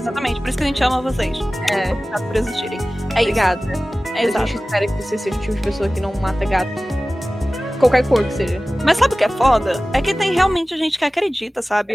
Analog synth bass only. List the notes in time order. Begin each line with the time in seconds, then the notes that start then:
0.27 E1
0.76 B1
1.09 E1
1.40 E1
1.85 F#1
2.35 F#1
2.79 F#1
3.30 E1
3.61 F#1
3.93 F#1
4.37 G#1
4.88 G#1
5.32 G#1
5.82 D#2
6.14 G#1
6.45 F#1
6.90 C#2
7.41 C#2
7.85 C#2
8.35 B1
8.66 C#2
8.98 C#2
9.43 E1
9.93 E1
10.37 E1